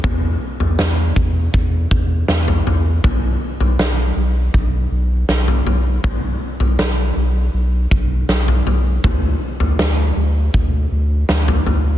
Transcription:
<<
  \new Staff \with { instrumentName = "Sub bass" } { \clef bass \time 4/4 \key b \minor \tempo 4 = 80 e,8 r16 e,16 e,8 e,8 e,8 e,8 e,8 e,8 | b,,8 r16 b,,16 b,,8 b,,8 b,,8 b,,8 b,,8 b,,8 | b,,8 r16 b,,16 b,,8 b,,8 b,,8 b,,8 b,,8 b,,8 | d,8 r16 d,16 d,8 d,8 d,8 d,8 d,8 d,8 | }
  \new DrumStaff \with { instrumentName = "Drums" } \drummode { \time 4/4 <bd tomfh>8. tomfh16 sn8 bd8 bd8 bd8 sn16 tomfh16 tomfh8 | <bd tomfh>8. tomfh16 sn4 bd4 sn16 tomfh16 tomfh8 | <bd tomfh>8. tomfh16 sn4 r8 bd8 sn16 tomfh16 tomfh8 | <bd tomfh>8. tomfh16 sn4 bd4 sn16 tomfh16 tomfh8 | }
>>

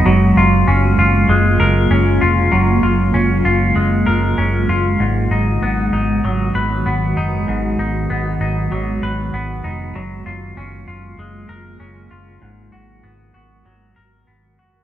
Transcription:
<<
  \new Staff \with { instrumentName = "Clean electric guitar" } { \time 4/4 \key gis \dorian \tempo 4 = 97 fis8 eis'8 cis'8 eis'8 gis8 ais'8 cis'8 eis'8 | fis8 eis'8 cis'8 eis'8 gis8 ais'8 cis'8 eis'8 | gis,8 dis'8 b8 dis'8 fis8 b'8 b8 dis'8 | gis,8 dis'8 b8 dis'8 fis8 b'8 b8 dis'8 |
fis8 eis'8 cis'8 eis'8 gis8 ais'8 cis'8 eis'8 | gis,8 fis'8 b8 fis'8 fis8 ais'8 b8 fis'8 | }
  \new Staff \with { instrumentName = "Ambient pad" } { \time 4/4 \key gis \dorian << { <cis ais eis'>1~ | <cis ais eis'>1 | <dis b fis'>1~ | <dis b fis'>1 |
<cis ais eis'>1 | <dis b fis'>1 | } \\ { <fis gis>1~ | <fis gis>1~ | <fis gis>1~ | <fis gis>1 |
<fis gis>1 | ais'1 | } >> }
  \new Staff \with { instrumentName = "Fingered electric bass" } { \clef bass \time 4/4 \key gis \dorian fis,,8 fis,,8 fis,,8 fis,,8 fis,,8 fis,,8 fis,,8 eis,,8 | fis,,8 fis,,8 fis,,8 fis,,8 fis,,8 fis,,8 fis,,8 fis,,8 | gis,,8 gis,,8 gis,,8 gis,,8 gis,,8 gis,,8 gis,,8 fis,,8 | gis,,8 gis,,8 gis,,8 gis,,8 gis,,8 gis,,8 gis,,8 eis,,8 |
fis,,8 fis,,8 fis,,8 fis,,8 fis,,8 fis,,8 fis,,8 fis,,8 | gis,,8 gis,,8 gis,,8 gis,,8 gis,,8 gis,,8 gis,,8 fis,,8 | }
>>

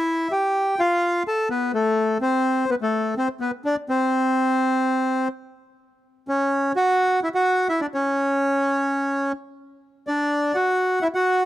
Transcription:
\new Staff \with { instrumentName = "Bandoneon" } { \time 4/4 \key a \minor \tempo 4 = 126 <e' e''>8 <g' g''>4 <f' f''>4 <a' a''>8 <b b'>8 <a a'>8~ | <a a'>8 <c' c''>4 <b b'>16 <a a'>8. <c' c''>8 <b b'>8 <d' d''>8 | <c' c''>2. r4 | \key cis \phrygian r4 <cis' cis''>4 <fis' fis''>4 <e' e''>16 <fis' fis''>8. |
<e' e''>16 <d' d''>16 <cis' cis''>2. r8 | r4 <d' d''>4 <fis' fis''>4 <e' e''>16 <fis' fis''>8. | }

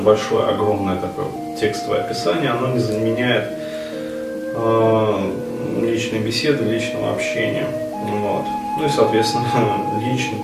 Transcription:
<<
  \new Staff \with { instrumentName = "Flute" } { \time 12/8 \key aes \lydian \tempo 4. = 47 g''4. f''4. ees''4. c''4. | ces''4 r8 ees''4. aes''2. | }
  \new Staff \with { instrumentName = "Grand piano" } { \time 12/8 \key aes \lydian ees,8 <bes ees'>8 <ees bes ees'>8 <ees bes ees'>8 <bes ees'>8 <ees bes ees'>8 bes,8 <bes ees'>8 <ees bes ees'>8 <ees bes ees'>8 <bes ees'>8 <ees bes ees'>8 | ees,8 <ces' ees'>8 <ees ces' ees'>8 <ees ces' ees'>8 <ces' ees'>8 <ees ces' ees'>8 aes,8 <ces' ees'>8 <ees ces' ees'>8 <ees ces' ees'>8 <ces' ees'>8 <ees ces' ees'>8 | }
>>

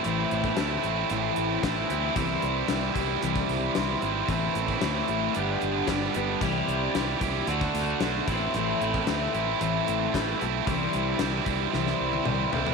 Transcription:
<<
  \new Staff \with { instrumentName = "Twelve-string acoustic guitar" } { \time 4/4 \key a \minor \tempo 4 = 113 <a, e a c' e' c''>4 <a c' e' c''>4 <a, e a c' e' c''>4 <a c' e' c''>8 <a c' e' c''>8 | <c e g c' e' c''>8 <g c' e' c''>8 <g c' e' c''>4 <c e g c' e' c''>4 <g c' e' c''>8 <g c' e' c''>8 | <a, e a c' e' c''>8 <a c' e' c''>8 <a c' e' c''>4 <g d' g' b'>4 <g d' g' b'>8 <d' g' b'>8 | <c e g c' e' c''>4 <g c' e' c''>4 <d a d' fis' a'>4 <a d' fis' a'>8 <a c' e' a'>8 |
<a, e a c' e' a'>8 <a c' e' a'>8 <a c' e' a'>4 <a, e a c' e' a'>4 <a c' e' a'>8 <a c' e' a'>8 | <c e g c' e' c''>4 <g c' e' c''>4 <c e g c' e' c''>4 <g c' e' c''>8 <g c' e' c''>8 | }
  \new Staff \with { instrumentName = "Distorted electric guitar" } { \time 4/4 \key a \minor <a, e a c' e'>4 <e a c' e'>8 <a c' e'>8 <a, e a c' e'>4 <e a c' e'>8 <a c' e'>8 | <c e g c' e'>4 <e g c' e'>8 <g c' e'>8 <c e g c' e'>4 <e g c' e'>8 <g c' e'>8 | <a, e a c' e'>4 <e a c' e'>8 <a c' e'>8 <g, d g b d' g'>4 <g b d' g'>8 <g b d' g'>8 | <c e g e' g'>4 <e g e' g'>8 <g e' g'>8 <d a d' fis'>4 <d a d' fis'>8 <a, e a c' e'>8 |
<a, e a c' e'>4 <e a c' e'>8 <a c' e'>8 <a, e a c' e'>4 <e a c' e'>8 <a c' e'>8 | <c e g c' e'>4 <e g c' e'>8 <g c' e'>8 <c e g c' e'>4 <e g c' e'>8 <g c' e'>8 | }
  \new Staff \with { instrumentName = "Overdriven electric guitar" } { \time 4/4 \key a \minor <a, e a c' e'>2. <a, e a c' e'>8 r8 | <c e g c' e'>2.~ <c e g c' e'>8 <c e g c' e'>8 | <a, e a c' e'>2 <g, d g b d' g'>2 | <c e g c' g'>2 <d a d' fis'>4. <a, e a c' e'>8~ |
<a, e a c' e'>2. <a, e a c' e'>8 r8 | <c e g c' e'>2.~ <c e g c' e'>8 <c e g c' e'>8 | }
  \new Staff \with { instrumentName = "Fingered electric bass" } { \clef bass \time 4/4 \key a \minor a,,8 a,,8 d,8 a,,8 a,,8 a,,8 a,,8 d,8 | c,8 c,8 c,8 c,8 c,8 c,8 c,8 gis,,8 | a,,8 a,,8 d,8 a,,8 g,,8 g,,8 g,,8 g,,8 | c,8 c,8 c,8 c,8 d,8 d,8 b,,8 a,,8 |
a,,8 a,,8 d,8 a,,8 a,,8 a,,8 a,,8 b,,8 | c,8 c,8 c,8 c,8 c,8 c,8 c,8 c,8 | }
  \new DrumStaff \with { instrumentName = "Drums" } \drummode { \time 4/4 hh8 hh16 bd16 <hh sn>8 hh8 hh8 hh8 <hh bd sn>8 hh8 | <hh bd>8 hh8 <hh sn>8 <hh bd>8 hh16 bd16 hh8 <hh sn>8 hh8 | <hh bd>8 hh16 bd16 <hh sn>8 hh8 hh8 hh8 <hh bd sn>8 hh8 | <hh bd>8 hh8 <hh sn>8 <hh bd>8 hh16 bd16 hh8 <hh sn>8 <hh bd>8 |
hh8 hh16 bd16 <hh sn>8 hh8 hh8 hh8 <hh bd sn>8 hh8 | <hh bd>8 hh8 <hh sn>8 <hh bd>8 sn16 sn8 tommh16 toml8 tomfh16 tomfh16 | }
>>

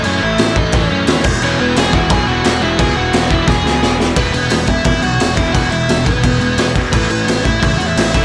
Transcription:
<<
  \new Staff \with { instrumentName = "Lead electric guitar" } { \time 4/4 \key e \major \tempo 4 = 174 <cis' cis''>8 <e' e''>4 <dis' dis''>8 <cis' cis''>4. r8 | <cis' cis''>8 <b b'>8 <gis' gis''>8 <fis' fis''>8 <gis' gis''>8 <fis' fis''>4 <e' e''>8 | <gis' gis''>8 <fis' fis''>4 <e' e''>8 <gis' gis''>4. r8 | <b b'>8 <b b'>4 <e' e''>8 <e' e''>8 <fis' fis''>4 <e' e''>8 |
<fis' fis''>8 <e' e''>4 <b b'>2 r8 | <b b'>8 <b b'>4 <e' e''>8 <e' e''>8 <fis' fis''>16 <e' e''>8. <e' e''>8 | }
  \new Staff \with { instrumentName = "Distorted electric guitar" } { \clef bass \time 4/4 \key e \major <a, e a>8 <a, e a>8 <a, e a>8 <a, e a>8 <a, e a>8 <a, e a>8 <a, e a>8 <e, b, e>8 | <e, b, e>8 <e, b, e>8 <e, b, e>8 <e, b, e>8 <e, b, e>8 <e, b, e>8 <e, b, e>8 <e, b, e>8 | <e, b, e>8 <e, b, e>8 <e, b, e>8 <e, b, e>8 <e, b, e>8 <e, b, e>8 <e, b, e>8 <e, b, e>8 | <e, b, e>8 <e, b,>8 <e, b,>8 <e, b,>8 <e, b,>8 <e, b,>8 <e, b,>8 <e, b, e>8 |
<e, b, e>8 <e, b,>8 <e, b,>8 <e, b,>8 <e, b,>8 <e, b,>8 <e, b,>8 <e, b, e>8 | <a, e a>8 <a, e>8 <a, e>8 <a, e>8 <a, e>8 <a, e>8 <a, e>8 <a, e a>8 | }
  \new Staff \with { instrumentName = "Distorted electric guitar" } { \clef bass \time 4/4 \key e \major r1 | <e, b, e>8 <e, b, e>8 <e, b, e>8 <e, b, e>8 <e, b, e>8 <e, b, e>8 <e, b, e>8 <e, b, e>8 | <e, b, e>8 <e, b, e>8 <e, b, e>8 <e, b, e>8 <e, b, e>8 <e, b, e>8 <e, b, e>8 <e, b, e>8 | <e, b, e>8 <e, b,>8 <e, b,>8 <e, b,>8 <e, b,>8 <e, b,>8 <e, b,>8 <e, b, e>8 |
<e, b, e>8 <e, b,>8 <e, b,>8 <e, b,>8 <e, b,>8 <e, b,>8 <e, b,>8 <e, b, e>8 | <a, e a>8 <a, e>8 <a, e>8 <a, e>8 <a, e>8 <a, e>8 <a, e>8 <a, e a>8 | }
  \new Staff \with { instrumentName = "Picked electric bass" } { \clef bass \time 4/4 \key e \major fis,8 a,,8 a,,8 a,,8 a,,8 fis,8 dis,8 e,,8 | e,,8 e,,8 e,,8 e,,8 b,,8 e,,8 e,,8 e,,8 | cis,8 e,,8 e,,8 e,,8 e,,8 cis,8 e,,4 | e,,8 e,,8 e,,8 e,,8 gis,,8 b,,8 e,,8 e,,8 |
e,,8 e,,8 e,,8 gis,,8 e,,8 e,,8 e,8 e,,8 | a,,8 a,,8 a,,8 a,,8 cis,8 e,8 a,,8 a,,8 | }
  \new DrumStaff \with { instrumentName = "Drums" } \drummode { \time 4/4 cymc4 <cymc sn>8 bd8 <cymc bd>4 <cymc sn>8 <cymc bd>8 | cymc4 <cymc sn>8 bd8 <cymc bd>4 <cymc sn>4 | <cymc bd>4 <cymc sn>8 bd8 <bd sn>8 sn8 sn8 sn8 | <cymc bd>8 cymc8 <cymc sn>8 <cymc bd>8 <cymc bd>8 cymc8 <cymc sn>8 <cymc bd>8 |
<cymc bd>8 cymc8 <cymc sn>8 <cymc bd>8 <cymc bd>8 cymc8 <cymc sn>8 <cymc bd>8 | <cymc bd>8 cymc8 <cymc sn>8 <cymc bd>8 <cymc bd>8 cymc8 <cymc sn>8 <cymc bd>8 | }
>>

